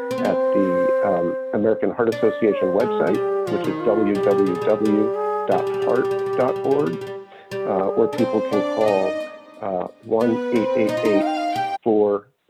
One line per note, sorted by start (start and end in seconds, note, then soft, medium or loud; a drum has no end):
0.00 0.14 B4 medium
0.11 0.17 C4 medium
0.11 1.87 C5 loud
0.18 0.25 B3 medium
0.25 1.82 C4 medium
2.12 2.82 D4 medium
2.12 2.49 D5 loud
2.48 2.82 C5 medium
2.80 3.06 G#3 medium
2.80 3.15 G#4 medium
3.07 3.14 G#3 medium
3.13 3.49 G3 medium
3.13 3.48 G4 medium
3.47 3.64 F3 medium
3.47 3.66 F4 medium
3.64 4.16 D#3 medium
3.64 3.82 D#4 medium
3.80 4.13 F4 medium
4.13 4.22 G3 medium
4.13 4.50 G4 medium
4.23 4.30 G3 medium
4.31 4.37 G3 medium
4.38 4.45 G3 soft
4.46 4.53 G3 medium
4.46 4.82 G#4 medium
4.55 4.60 G3 medium
4.62 4.68 G3 medium
4.70 4.75 G3 soft
4.81 5.16 G4 medium
4.85 5.50 G3 medium
5.14 5.49 G#4 medium
5.49 5.57 G3 medium
5.49 7.20 G4 medium
5.58 5.64 G3 medium
5.67 5.73 G3 medium
5.74 5.80 G3 medium
5.82 5.88 G3 soft
5.89 5.94 G3 soft
5.95 6.02 G3 medium
6.05 6.10 G3 soft
6.11 6.17 G3 medium
6.19 6.25 G3 soft
6.26 6.32 G3 soft
6.33 6.39 G3 soft
6.40 6.47 G3 medium
6.48 6.54 G3 soft
6.56 6.62 G3 soft
6.64 6.70 G3 soft
6.71 6.77 G3 medium
6.79 6.85 G3 soft
6.87 6.92 G3 medium
6.93 6.99 G3 soft
7.01 7.06 G3 medium
7.07 7.14 G3 soft
7.51 8.08 G3 medium
7.51 7.84 G4 medium
7.84 7.95 G4 medium
7.95 8.18 G#4 medium
8.13 8.18 D4 medium
8.17 8.52 C4 medium
8.17 8.49 C5 medium
8.17 8.50 C5 medium
8.17 riq medium
8.50 8.80 D4 medium
8.50 8.86 D5 medium
8.81 8.87 D4 medium
8.81 9.19 D#5 medium
8.85 9.18 D#4 medium
8.85 9.19 D#5 medium
8.85 riq soft
9.20 riq medium
9.54 riq soft
9.86 riq soft
10.03 riq soft
10.20 10.55 B3 medium
10.20 10.84 B4 medium
10.20 10.56 B4 medium
10.20 riq medium
10.55 10.88 C4 medium
10.55 10.91 C5 medium
10.87 10.95 D#4 medium
10.87 11.14 D#5 medium
10.87 11.24 D#5 medium
10.87 riq medium
10.97 11.03 F4 medium
11.05 11.55 D#4 medium
11.14 11.21 G5 medium
11.20 11.54 F5 medium
11.20 11.28 F5 medium
11.20 riq soft
11.27 11.39 G5 medium
11.37 11.57 F5 medium
11.53 11.77 G4 medium
11.53 11.77 G5 medium
11.53 riq soft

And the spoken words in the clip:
at the um, American Heart Association website, which is www.heart.org, uh, or people can call uh, 1 888 4